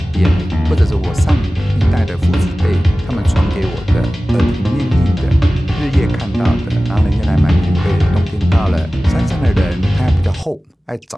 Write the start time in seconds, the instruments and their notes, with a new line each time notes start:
0.00 closed hi-hat
0.14 fingered electric bass F2, closed hi-hat
0.25 kick, snare, closed hi-hat
0.40 closed hi-hat
0.50 fingered electric bass D#2, closed hi-hat
0.65 snare, closed hi-hat
0.78 fingered electric bass C2, kick, closed hi-hat
0.92 closed hi-hat
1.04 fingered electric bass G#1, closed hi-hat
1.18 kick, closed hi-hat
1.29 kick, snare, closed hi-hat
1.44 closed hi-hat
1.55 fingered electric bass G1, open hi-hat
1.70 closed hi-hat
1.81 fingered electric bass F1, kick, closed hi-hat
1.97 closed hi-hat
2.08 closed hi-hat
2.22 fingered electric bass F2, closed hi-hat
2.34 kick, snare, closed hi-hat
2.47 closed hi-hat
2.59 fingered electric bass F1, closed hi-hat
2.73 snare, closed hi-hat
2.85 fingered electric bass G#1, kick, closed hi-hat
2.99 closed hi-hat
3.10 fingered electric bass A#1, closed hi-hat
3.25 kick, closed hi-hat
3.36 fingered electric bass C2, kick, snare, closed hi-hat
3.51 closed hi-hat
3.62 fingered electric bass G#1, open hi-hat
3.77 closed hi-hat
3.88 fingered electric bass A#1, kick, closed hi-hat
4.04 closed hi-hat
4.14 closed hi-hat
4.29 fingered electric bass A#2, closed hi-hat
4.40 kick, snare, closed hi-hat
4.54 closed hi-hat
4.65 fingered electric bass G#2, closed hi-hat
4.80 snare, closed hi-hat
4.91 fingered electric bass F2, kick, closed hi-hat
5.06 closed hi-hat
5.17 fingered electric bass C2, closed hi-hat
5.31 kick, closed hi-hat
5.42 kick, snare, closed hi-hat
5.56 closed hi-hat
5.68 fingered electric bass G#1, open hi-hat
5.83 closed hi-hat
5.93 fingered electric bass A#1, kick, closed hi-hat
6.09 closed hi-hat
6.20 closed hi-hat
6.34 fingered electric bass A#2, closed hi-hat
6.45 kick, snare, closed hi-hat
6.59 closed hi-hat
6.70 fingered electric bass A#1, closed hi-hat
6.85 closed hi-hat
6.97 fingered electric bass C2, kick, closed hi-hat
7.12 closed hi-hat
7.23 fingered electric bass D2, closed hi-hat
7.38 kick, closed hi-hat
7.49 fingered electric bass F2, kick, snare, closed hi-hat
7.63 closed hi-hat
7.74 fingered electric bass G1, open hi-hat
7.89 closed hi-hat
8.00 fingered electric bass F1, kick, closed hi-hat
8.16 closed hi-hat
8.26 closed hi-hat
8.41 fingered electric bass F2, closed hi-hat
8.52 kick, snare, closed hi-hat
8.66 fingered electric bass D#2, closed hi-hat
8.77 closed hi-hat
8.93 fingered electric bass C2, snare, closed hi-hat
9.04 fingered electric bass A#1, kick, closed hi-hat
9.19 closed hi-hat
9.30 fingered electric bass G#1, closed hi-hat
9.45 kick, closed hi-hat
9.57 kick, snare, closed hi-hat
9.72 closed hi-hat
9.83 fingered electric bass G1, open hi-hat
9.98 closed hi-hat
10.08 fingered electric bass F1, kick, closed hi-hat
10.24 closed hi-hat
10.34 closed hi-hat